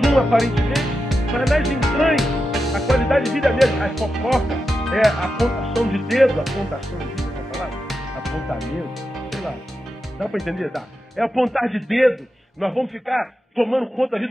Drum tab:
HH |x-x-x-x-xxx-x-o-|x-x-x-x-x-x-x-x-|x-x-x-x-x-x-x-x-|x-x-x-x-x-x-x-x-|
TB |----x-------x---|----x-------x---|----x-------x---|----x-------x---|
SD |----o-------o---|----o-------o---|----o-------o---|----o-------o---|
T2 |----------------|----------------|----------------|----------------|
FT |----------------|----------------|----------------|----------------|
BD |o--o--o-o-o-----|o-------o-o---o-|--------o-----o-|--------o-o-----|

HH |x-x-x-xxx-x-xxo-|
TB |----x-----------|
SD |----o-------o---|
T2 |--------------o-|
FT |---------------o|
BD |o-----o-o-o-----|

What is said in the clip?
um aparentemente, mas nas entranhas, a qualidade de vida é a mesma. A fofoca, é a apontação de dedo. Apontação, existe essa palavra? Apontamento, sei lá. Dá para entender? Dá. É apontar de dedo. Nós vamos ficar tomando conta vida